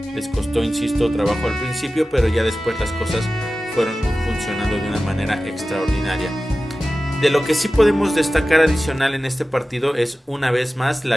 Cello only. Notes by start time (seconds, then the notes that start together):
0.05 C#4
0.35 D4
1.27 F#4
2.20 E4
3.12 F#4
3.72 A4
4.03 F#4
4.88 D4
4.96 C#4
5.58 D#4
6.82 E4
7.75 D4